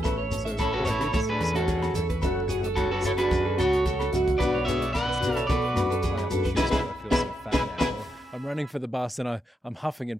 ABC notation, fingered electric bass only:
X:1
M:4/4
L:1/16
Q:"Swing 16ths" 1/4=110
K:A
V:1 name="Fingered electric bass" clef=bass
A,,,8 A,,2 E,,4 E,,2 | F,,,8 F,,2 C,,4 C,,2 | B,,,8 B,,2 F,,4 F,,2 | B,,, B,,, z2 B,,, z2 B,,, z B,,, z6 |]